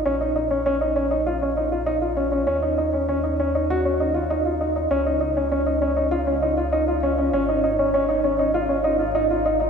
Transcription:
X:1
M:4/4
L:1/16
Q:1/4=99
K:Bbphr
V:1 name="Upright piano"
D E E D D E D E F D E F E F D D | D E E D D E D E G D E F E F E E | D E E D D E D E F D E F E F D D | D E E D D E D E F D E F E F E E |]
V:2 name="Detuned saw bass" clef=bass
B,,,16 | E,,16 | D,,16 | A,,,16 |]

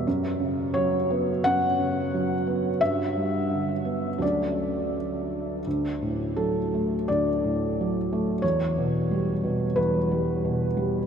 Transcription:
X:1
M:4/4
L:1/8
Q:1/4=88
K:D
V:1 name="Felt piano"
z2 c2 f4 | e4 d2 z2 | z2 A2 d4 | c4 B4 |]
V:2 name="Felt piano" clef=bass
F,, C, F, B, F,, C, F, B, | G,, G, D, B, [D,,F,A,C]4 | D,, A,, F, A, D,, A,, F, A, | E,, B,, G, B,, E,, G, B,, G, |]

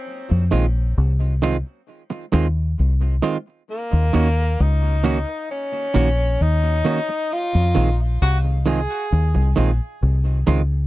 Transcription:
X:1
M:4/4
L:1/16
Q:1/4=66
K:Fphr
V:1 name="Tenor saxophone"
C2 z12 z2 | B,4 E4 D4 E4 | F2 z2 G2 A4 z6 |]
V:2 name="Clean electric guitar"
z2 [E,A,CF]2 z2 [E,A,CF]2 z2 [E,A,CF]2 z2 [E,A,CF]2 | z2 [E,B,DG]2 z2 [E,B,DG]2 z2 [E,B,DG]2 z2 [E,B,DG]2 | z2 [E,A,CF]2 z2 [E,A,CF]2 z2 [E,A,CF]2 z2 [E,A,CF]2 |]
V:3 name="Fingered electric bass" clef=bass
z F,, B,,,2 C,,3 z3 E,,2 C,,2 z2 | z E,, E,,2 D,,3 z3 B,,,2 E,,2 z2 | z F,, B,,,2 C,,3 z E,, C,, B,,, z C,,2 D,,2 |]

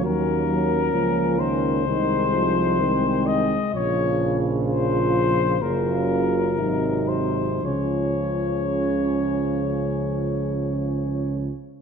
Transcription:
X:1
M:4/4
L:1/8
Q:1/4=63
K:Db
V:1 name="Cornet"
B3 c4 e | d z c2 B3 c | d6- d z |]
V:2 name="French horn section"
D4 E2 C2 | F4 F2 E2 | D6- D z |]
V:3 name="Trombone section" clef=bass
B,2 B,2 A,2 A,2 | F,4 G,2 G,2 | F,6- F, z |]
V:4 name="Euphonium" clef=bass
G, G, F, E, E, F, E,2 | D,4 D,2 C,2 | D,6- D, z |]
V:5 name="Tuba" clef=bass
E,,2 D,,2 C,,4 | B,,,4 G,,,2 A,,,2 | D,,6- D,, z |]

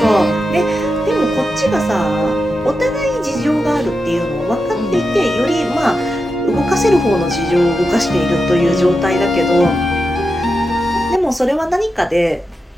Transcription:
X:1
M:3/4
L:1/8
Q:1/4=114
K:Bbdor
V:1 name="Violin"
c3 d e2 | c4 z2 | B2 c2 d2 | e2 f3 z |
a3 g f2 | e2 d2 f2 | g2 a b b2 |]
V:2 name="Ambient pad"
[EAc]6 | [EAc]6 | [DFB]6- | [DFB]6- |
[DFB]6- | [DFB]6 | [EGB]6 |]
V:3 name="Grand piano"
[A,,E] E, [EAc] E [EAc] E, | A,, E [EAc] E, [EAc] E | B,, B F D B F | B,, B F D B F |
D,, B F D B F | D,, B F D B F | E,, B G B, B G |]
V:4 name="Viola"
E E E E E E | E E E E E E | z6 | z6 |
z6 | z6 | z6 |]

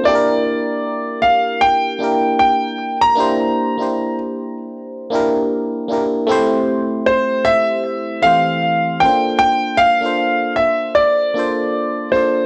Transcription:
X:1
M:4/4
L:1/16
Q:"Swing 16ths" 1/4=77
K:Bblyd
V:1 name="Grand piano"
d6 f2 g4 g3 b- | b4- b z8 z3 | z4 c2 e4 f4 g2 | g2 f4 e2 d6 c2 |]
V:2 name="FM electric piano"
[B,DEGAB]6 z4 [B,DEGB]4 z2 | [B,DEGc]2 z [B,DEGc]4- [B,DEGc] z2 [B,DEGB]3 z [B,DEGB] z | [A,CEGc]6 z4 [E,A,CGc]4 [B,^CDFA=c]2- | [B,^CDFA=c]2 z [B,DFAc]4- [B,DFAc] z2 [B,DFAc]3 z [B,DFAd] z |]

